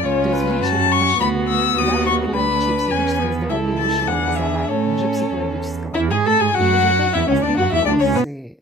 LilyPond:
<<
  \new Staff \with { instrumentName = "Violin" } { \time 2/4 \key a \major \tempo 4 = 103 cis''8 b'8 a''8 cis'''8 | b''8 e'''8 dis'''8 cis'''8 | b''4 gis''8 r8 | e''8 a''8 fis''8 e''8 |
cis''4. r8 | e''16 gis''16 a''16 gis''16 fis''4 | e''16 cis''16 d''16 fis''16 e''16 d''16 cis''16 b'16 | }
  \new Staff \with { instrumentName = "Violin" } { \time 2/4 \key a \major eis'4 fis'4 | fis'4 fis'4 | b'2 | a'4 gis'4 |
a'4. r8 | e'16 gis'16 a'16 gis'16 fis'4 | e'16 cis'16 d'16 fis'16 e'16 d'16 cis'16 b16 | }
  \new Staff \with { instrumentName = "Viola" } { \time 2/4 \key a \major cis'4 cis'4 | b2 | d'4 cis'8 b8 | e'4 d'4 |
cis'4. r8 | e'16 gis'16 a'16 gis'16 fis'4 | e'16 cis'16 d'16 fis'16 e'16 d'16 cis'16 b16 | }
  \new Staff \with { instrumentName = "Cello" } { \clef bass \time 2/4 \key a \major cis,4 fis,4 | d,4 dis,4 | d,4 e,4 | cis,4 e,4 |
a,4 e,4 | e,16 gis,16 a,16 gis,16 fis,4 | e,16 cis,16 d,16 fis,16 e,16 d,16 cis,16 b,16 | }
>>